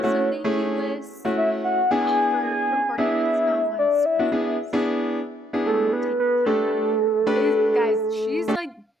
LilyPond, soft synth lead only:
\new Staff \with { instrumentName = "Soft synth lead" } { \time 4/4 \key e \mixolydian \tempo 4 = 112 cis''8 r2 e''8 fis''8 gis''8~ | gis''8 gis''4 e''4. d''8 e''8~ | e''8 r2 a'8 b'8 b'8 | a'1 | }